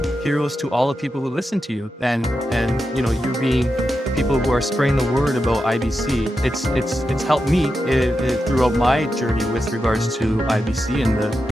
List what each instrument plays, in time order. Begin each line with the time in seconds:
Already playing: alto flute A#4
0.04 kick, snare
2.23 fm bass C2, grand piano A#3 C#4 E4 B4, tonewheel organ C#4 E4 A#4 C5, alto flute G4, kick, closed hi-hat, tambourine
2.32 grand piano C5
2.41 muted clean electric guitar stroke, closed hi-hat
2.52 fm bass C3, clean electric guitar C4, kick, closed hi-hat, tambourine
2.68 fm bass C3, clean electric guitar A#3, tonewheel organ C#4 E4 A#4 C5, kick, closed hi-hat
2.79 clean electric guitar A#3, tonewheel organ C#4 E4 A#4 C5, snare, closed hi-hat, tambourine
2.96 fm bass C2, closed hi-hat
3.01 alto flute G#4
3.06 fm bass C2, alto flute G4, muted clean electric guitar stroke, kick, open hi-hat, tambourine
3.19 alto flute F4
3.23 clean electric guitar G3, tonewheel organ C#4 E4 A#4 C5, closed hi-hat
3.28 alto flute G4
3.34 clean electric guitar C4, tonewheel organ C#4 E4 A#4 C5, alto flute A#4, closed hi-hat, tambourine
3.52 fm bass C2, closed hi-hat
3.62 alto flute C5, muted clean electric guitar stroke, kick, closed hi-hat
3.79 fm bass A#1, clean electric guitar A#3, tonewheel organ C#4 E4 A#4 C5, closed hi-hat
3.89 muted clean electric guitar stroke, snare, closed hi-hat, tambourine
4.06 fm bass C2, clean electric guitar G3, tonewheel organ C#4 E4 A#4 C5, closed hi-hat
4.16 fm bass F1, grand piano G#3 D#4 F4 C5, clean electric guitar G#3, alto flute A#4, kick, open hi-hat, tambourine
4.34 tonewheel organ D#4 F4 G#4 C5, closed hi-hat
4.44 clean electric guitar C4, tonewheel organ D#4 F4 G#4 C5, alto flute G#4, kick, closed hi-hat, tambourine
4.62 closed hi-hat
4.72 clean electric guitar G#3, closed hi-hat, tambourine
4.89 fm bass G#1, tonewheel organ D#4 F4 G#4 C5, muted clean electric guitar stroke, kick, closed hi-hat
4.99 fm bass A#1, tonewheel organ D#4 F4 G#4 C5, snare, closed hi-hat, tambourine
5.17 fm bass A#1, closed hi-hat
5.27 clean electric guitar A#3, alto flute G#4, open hi-hat, tambourine
5.44 fm bass G#1, tonewheel organ D#4 F4 G#4 C5, kick, closed hi-hat
5.54 tonewheel organ D#4 F4 G#4 C5, muted clean electric guitar stroke, closed hi-hat, tambourine
5.72 closed hi-hat
5.82 fm bass F1, clean electric guitar C4, kick, closed hi-hat
5.99 clean electric guitar A#3, tonewheel organ D#4 F4 G#4 C5, closed hi-hat
6.09 fm bass F1, snare, closed hi-hat, tambourine
6.26 clean electric guitar G#3, closed hi-hat
6.37 fm bass C2, tonewheel organ D#4 F4 G#4 C5, muted clean electric guitar stroke, kick, open hi-hat, tambourine
6.54 clean electric guitar C4, closed hi-hat
6.63 fm bass C#2, grand piano F3 C#4 D#4 C5, tonewheel organ C#4 D#4 F4 C5, alto flute G4, kick, closed hi-hat, tambourine
6.82 muted clean electric guitar stroke, closed hi-hat
6.92 fm bass C#3, clean electric guitar C4, kick, closed hi-hat, tambourine
7.09 fm bass C#3, clean electric guitar A#3, tonewheel organ C#4 D#4 F4 C5, kick, closed hi-hat
7.20 clean electric guitar A#3, tonewheel organ C#4 D#4 F4 C5, snare, closed hi-hat, tambourine
7.37 fm bass C#2, closed hi-hat
7.47 fm bass C#2, muted clean electric guitar stroke, kick, open hi-hat, tambourine
7.64 clean electric guitar G#3, tonewheel organ C#4 D#4 F4 C5, closed hi-hat
7.74 clean electric guitar C4, tonewheel organ C#4 D#4 F4 C5, alto flute A#4, closed hi-hat, tambourine
7.92 fm bass C#2, closed hi-hat
8.02 alto flute C5, muted clean electric guitar stroke, kick, closed hi-hat
8.19 fm bass C2, clean electric guitar A#3, tonewheel organ C#4 D#4 F4 C5, closed hi-hat
8.29 muted clean electric guitar stroke, snare, closed hi-hat, tambourine
8.46 fm bass C#2, clean electric guitar G#3, tonewheel organ C#4 D#4 F4 C5, closed hi-hat
8.57 clean electric guitar A#3, alto flute A#4, kick, open hi-hat, tambourine
8.74 fm bass G#1, tonewheel organ C#4 D#4 F4 C5, closed hi-hat
8.84 fm bass A#1, grand piano G#3 C#4 F4 A#4, clean electric guitar C4, tonewheel organ C#4 F4 G#4 A#4, alto flute G#4, kick, tambourine
9.12 clean electric guitar A#3, tambourine
9.29 fm bass C2, tonewheel organ C#4 F4 G#4 A#4, muted clean electric guitar stroke, kick
9.40 tonewheel organ C#4 F4 G#4 A#4, snare, tambourine
9.57 fm bass C#2
9.67 clean electric guitar G#3, alto flute G#4, tambourine
9.84 fm bass A#1, tonewheel organ C#4 F4 G#4 A#4, kick
9.95 fm bass A#2, tonewheel organ C#4 F4 G#4 A#4, muted clean electric guitar stroke, tambourine
10.22 fm bass A#2, clean electric guitar C4, kick, snare
10.39 fm bass A#1, tonewheel organ C#4 F4 G#4 A#4, clean electric guitar C#4
10.50 fm bass A#2, snare, tambourine
10.67 fm bass A#1, clean electric guitar C4, kick
10.77 tonewheel organ C#4 F4 G#4 A#4, muted clean electric guitar stroke, kick, tambourine
10.95 fm bass A#1, clean electric guitar A#3
11.04 fm bass C2, grand piano A#3 C#4 E4 C5, tonewheel organ C#4 E4 A#4 C5, alto flute G4, kick, closed hi-hat, tambourine
11.22 muted clean electric guitar stroke, closed hi-hat
11.33 fm bass C3, clean electric guitar C4, kick, closed hi-hat, tambourine